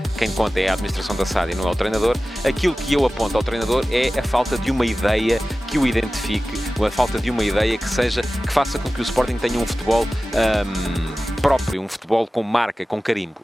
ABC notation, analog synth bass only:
X:1
M:4/4
L:1/16
Q:1/4=143
K:Gm
V:1 name="Analog synth bass" clef=bass
z2 G,,, G,,, z2 G,,, G,,, z2 G,,, G,,, z C,, C,, C,, | z2 G,,, G,,, z2 D,,, D,,, z2 D,,, D,,, z F,,, F,,, F,,, | z2 G,,, G,,, z2 G,,, G,,, z2 G,,, G,,, z C,, C,, C,, | z2 G,,, G,,, z2 D,,, D,,, z2 G,,, G,,, z G,,, G,,, G,,, |
z2 G,,, G,,, z2 G,,, G,,, z2 G,,, G,,, z C,, C,, C,, | z2 G,,, G,,, z2 D,,, D,,, z2 D,,, D,,, z F,,, F,,, F,,, | z2 G,,, G,,, z2 G,,, G,,, z2 G,,, G,,, z C,, C,, C,, |]